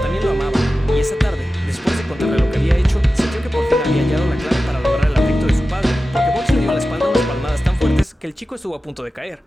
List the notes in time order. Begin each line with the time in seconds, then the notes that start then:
Already playing: E1 C5
0.21 G4, ride
0.40 ride
0.54 F#1, snare, hi-hat pedal, ride
0.88 A4, ride
1.07 muted upright bass stroke
1.20 F2, kick, ride
1.54 ride
1.72 muted upright bass stroke, snare
1.86 E2, snare, hi-hat pedal, ride
2.19 A1 G3 A3 E4, ride
2.38 kick, ride
2.53 C2, ride
2.71 kick
2.85 kick, ride
3.03 muted upright bass stroke, kick, ride
3.17 D2, snare, hi-hat pedal, ride
3.52 A#4, ride
3.70 B4, muted upright bass stroke, snare, ride
3.84 C#2 E3 F#3 B3 D#4, ride
4.17 ride
4.37 muted upright bass stroke, snare
4.51 B1, snare, hi-hat pedal, ride
4.85 A#1 C#5, ride
5.03 kick
5.16 F#1 E3 G#3 A#3 D#4 D#5, kick, ride
5.49 kick, ride
5.69 ride
5.83 C2, snare, hi-hat pedal, ride
6.15 F5, ride
6.35 muted upright bass stroke, snare, ride
6.49 B1 A#2 C#4 D#4, kick, ride
6.68 D#5
6.81 ride
7.00 C#5, muted upright bass stroke, ride
7.14 A#1 B4, snare, hi-hat pedal, ride
7.47 B1, ride
7.66 kick, ride
7.80 C#2 A#3 C#4 D#4, ride
7.99 kick